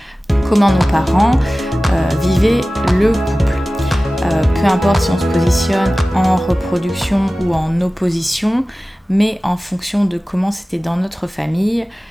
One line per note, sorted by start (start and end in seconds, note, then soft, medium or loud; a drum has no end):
0.30 0.40 C#2 loud
0.30 0.65 G#3 medium
0.30 0.38 C#4 medium
0.30 0.65 C#4 medium
0.30 0.65 E4 medium
0.30 0.65 G#4 loud
0.30 4.40 C#5 medium
0.30 4.40 E5 medium
0.30 6.46 G#5 medium
0.30 6.46 E6 medium
0.30 kick loud
0.30 closed hi-hat medium
0.42 0.53 C#2 medium
0.42 0.48 E4 medium
0.42 closed hi-hat soft
0.55 0.64 G#4 medium
0.55 closed hi-hat medium
0.68 0.79 C#2 medium
0.68 0.97 G#3 medium
0.68 0.97 C#4 medium
0.68 0.97 E4 medium
0.68 0.97 G#4 loud
0.68 0.77 C#5 loud
0.68 closed hi-hat soft
0.81 0.92 C#2 loud
0.81 0.86 E5 medium
0.81 kick loud
0.81 clap loud
0.81 closed hi-hat medium
0.94 1.05 C#2 medium
0.94 1.03 C#4 medium
0.94 closed hi-hat soft
1.07 1.18 C#2 loud
1.07 1.30 G#3 medium
1.07 1.30 C#4 medium
1.07 1.16 E4 loud
1.07 1.30 E4 medium
1.07 1.30 G#4 loud
1.07 closed hi-hat medium
1.20 1.31 C#2 medium
1.20 1.32 G#4 medium
1.20 closed hi-hat medium
1.33 1.44 C#2 loud
1.33 1.55 G#3 medium
1.33 1.55 C#4 medium
1.33 1.55 E4 medium
1.33 1.55 A#4 medium
1.33 1.38 C#5 loud
1.33 kick loud
1.33 closed hi-hat medium
1.46 1.57 C#2 medium
1.46 1.51 E5 medium
1.46 closed hi-hat soft
1.59 1.77 G#3 medium
1.59 1.67 C#4 medium
1.59 1.77 C#4 medium
1.59 1.77 E4 medium
1.59 1.77 G#4 medium
1.59 closed hi-hat medium
1.72 1.82 B1 medium
1.72 1.80 E4 medium
1.72 closed hi-hat medium
1.85 1.95 C#2 loud
1.85 1.93 G#4 medium
1.85 kick loud
1.85 clap loud
1.85 closed hi-hat medium
1.98 2.08 C#2 medium
1.98 2.34 G#3 medium
1.98 2.34 C#4 medium
1.98 2.34 E4 medium
1.98 2.33 G#4 medium
1.98 2.06 C#5 medium
1.98 closed hi-hat soft
2.10 2.21 C#2 medium
2.10 2.19 E5 loud
2.10 closed hi-hat loud
2.24 2.34 C#2 medium
2.24 2.35 C#4 medium
2.24 closed hi-hat medium
2.36 2.47 G#1 loud
2.36 2.72 G#3 loud
2.36 2.45 C#4 medium
2.36 2.72 C#4 medium
2.36 2.72 E4 medium
2.36 2.72 G#4 loud
2.36 kick loud
2.36 closed hi-hat medium
2.49 2.60 C#2 medium
2.49 2.55 E4 medium
2.49 closed hi-hat soft
2.62 2.71 G#4 medium
2.62 closed hi-hat medium
2.75 2.86 C#2 medium
2.75 3.04 G#3 medium
2.75 3.04 C#4 medium
2.75 3.04 E4 medium
2.75 3.04 G#4 loud
2.75 2.84 C#5 loud
2.75 closed hi-hat medium
2.88 2.99 G#1 medium
2.88 2.93 E5 medium
2.88 kick loud
2.88 clap loud
2.88 closed hi-hat medium
3.01 3.12 G#1 medium
3.01 3.10 C#4 medium
3.01 closed hi-hat soft
3.14 3.25 C#2 medium
3.14 3.37 G#3 medium
3.14 3.37 C#4 medium
3.14 3.23 E4 loud
3.14 3.37 E4 medium
3.14 3.37 G#4 medium
3.14 closed hi-hat medium
3.27 3.38 C#2 medium
3.27 3.39 G#4 medium
3.27 closed hi-hat medium
3.40 3.51 C#2 loud
3.40 3.62 G#3 medium
3.40 3.62 C#4 medium
3.40 3.62 E4 medium
3.40 3.62 A#4 medium
3.40 3.45 C#5 loud
3.40 kick loud
3.40 closed hi-hat medium
3.53 3.63 C#2 medium
3.53 3.58 E5 medium
3.53 closed hi-hat soft
3.66 3.84 G#3 medium
3.66 3.74 C#4 medium
3.66 3.84 C#4 medium
3.66 3.84 E4 medium
3.66 3.84 G#4 medium
3.66 closed hi-hat medium
3.79 3.89 C#2 medium
3.79 3.87 E4 medium
3.79 closed hi-hat medium
3.92 4.02 C#2 loud
3.92 4.00 G#4 medium
3.92 kick loud
3.92 clap loud
3.92 closed hi-hat medium
4.04 4.15 C#2 medium
4.04 4.40 G#3 medium
4.04 4.40 C#4 medium
4.04 4.40 E4 medium
4.04 4.40 G#4 medium
4.04 4.13 C#5 medium
4.04 closed hi-hat soft
4.17 4.28 C#2 medium
4.17 4.26 E5 loud
4.17 closed hi-hat medium
4.30 4.41 C#2 medium
4.30 4.43 C#4 medium
4.30 closed hi-hat medium
4.43 4.54 E2 loud
4.43 4.79 G#3 loud
4.43 4.52 B3 medium
4.43 4.79 B3 medium
4.43 6.48 B3 medium
4.43 4.79 E4 medium
4.43 4.97 G#4 medium
4.43 4.79 G#4 loud
4.43 6.48 E5 medium
4.43 kick loud
4.43 closed hi-hat soft
4.56 4.67 E2 medium
4.56 4.61 E4 medium
4.56 closed hi-hat soft
4.69 4.78 G#4 medium
4.69 closed hi-hat medium
4.82 4.93 E2 medium
4.82 5.11 G#3 medium
4.82 5.11 B3 medium
4.82 5.11 E4 medium
4.82 5.11 G#4 loud
4.82 4.91 B4 loud
4.82 closed hi-hat soft
4.95 5.06 E2 loud
4.95 5.31 A#4 loud
4.95 5.00 E5 medium
4.95 kick loud
4.95 clap loud
4.95 closed hi-hat soft
5.08 5.19 E2 medium
5.08 5.16 B3 medium
5.08 closed hi-hat soft
5.21 5.32 E2 medium
5.21 5.44 G#3 medium
5.21 5.44 B3 medium
5.21 5.29 E4 loud
5.21 5.44 E4 medium
5.21 5.44 G#4 loud
5.21 closed hi-hat medium
5.34 5.44 E2 medium
5.34 5.46 G#4 medium
5.34 5.40 B4 medium
5.34 closed hi-hat medium
5.47 5.57 E2 loud
5.47 5.69 G#3 medium
5.47 5.69 B3 medium
5.47 5.69 E4 medium
5.47 5.52 B4 medium
5.47 5.97 B4 loud
5.47 5.69 B4 medium
5.47 kick loud
5.47 closed hi-hat medium
5.60 5.70 E2 medium
5.60 5.65 E5 medium
5.60 closed hi-hat soft
5.73 5.91 G#3 medium
5.73 5.81 B3 medium
5.73 5.91 B3 medium
5.73 5.91 E4 medium
5.73 5.91 G#4 medium
5.73 closed hi-hat medium
5.86 5.96 B1 medium
5.86 5.94 E4 medium
5.86 closed hi-hat medium
5.98 6.09 E2 loud
5.98 6.07 G#4 medium
5.98 6.52 B4 loud
5.98 kick loud
5.98 clap loud
5.98 closed hi-hat soft
6.11 6.22 E2 medium
6.11 6.47 G#3 medium
6.11 6.47 B3 medium
6.11 6.47 E4 medium
6.11 6.47 G#4 medium
6.11 6.20 B4 medium
6.11 closed hi-hat soft
6.24 6.35 E2 medium
6.24 6.33 E5 loud
6.24 closed hi-hat medium
6.37 6.48 E2 medium
6.37 6.50 B3 medium
6.37 closed hi-hat soft
6.50 6.61 F#1 loud
6.50 6.59 A#3 medium
6.50 6.86 A#3 loud
6.50 6.86 C#4 medium
6.50 6.86 F#4 medium
6.50 8.55 A#4 medium
6.50 6.86 A#4 loud
6.50 6.98 C#5 loud
6.50 8.55 C#5 medium
6.50 8.55 F#5 medium
6.50 8.55 C#6 medium
6.50 kick loud
6.50 closed hi-hat soft
6.63 6.74 F#2 medium
6.63 6.68 C#4 medium
6.63 closed hi-hat soft
6.76 6.85 F#4 medium
6.76 closed hi-hat medium
6.89 7.00 F#2 medium
6.89 7.18 A#3 loud
6.89 7.18 C#4 medium
6.89 7.18 F#4 medium
6.89 6.98 A#4 loud
6.89 7.18 A#4 loud
6.89 closed hi-hat soft
7.02 7.13 F#1 medium
7.02 7.07 C#5 medium
7.02 kick loud
7.02 clap loud
7.02 closed hi-hat soft
7.15 7.26 C#2 medium
7.15 7.23 A#3 medium
7.15 closed hi-hat soft
7.28 7.38 F#2 medium
7.28 7.51 A#3 medium
7.28 7.36 C#4 loud
7.28 7.51 C#4 medium
7.28 7.51 F#4 medium
7.28 7.51 A#4 loud
7.28 closed hi-hat medium
7.41 7.51 F#2 medium
7.41 7.53 F#4 medium
7.41 closed hi-hat medium
7.54 7.64 F#1 loud
7.54 7.76 A#3 medium
7.54 7.76 C#4 medium
7.54 7.76 F#4 medium
7.54 7.59 A#4 medium
7.54 7.76 C#5 medium
7.54 kick loud
7.54 closed hi-hat soft
7.67 7.77 F#1 medium
7.67 7.72 C#5 medium
7.67 closed hi-hat soft
7.80 7.98 A#3 medium
7.80 7.98 C#4 medium
7.80 7.85 F#4 medium
7.80 7.98 F#4 medium
7.80 7.98 A#4 loud
7.80 closed hi-hat medium
7.93 8.03 F#2 medium
7.93 8.05 C#4 medium
7.93 closed hi-hat medium
8.06 8.16 F#1 loud
8.06 8.11 A#3 medium
8.06 kick loud
8.06 clap loud
8.06 closed hi-hat soft
8.18 8.29 F#2 medium
8.18 8.27 A#3 medium
8.18 8.28 A#3 loud
8.18 8.28 C#4 medium
8.18 8.28 F#4 medium
8.18 8.28 C#5 loud
8.18 closed hi-hat soft
8.31 8.42 F#2 medium
8.31 8.54 A#3 medium
8.31 8.40 A#3 medium
8.31 8.54 C#4 medium
8.31 8.54 F#4 medium
8.31 8.54 A#4 medium
8.31 closed hi-hat medium
8.44 8.55 F#1 medium
8.44 8.57 A#3 medium
8.44 closed hi-hat soft